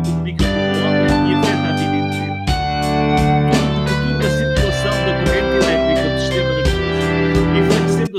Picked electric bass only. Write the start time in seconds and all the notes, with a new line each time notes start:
Already playing: E2
0.39 G2
1.08 G2
2.47 D2
3.17 D2
3.51 D2
4.56 C2
5.26 C2
6.66 E2
7.35 E2
7.68 E2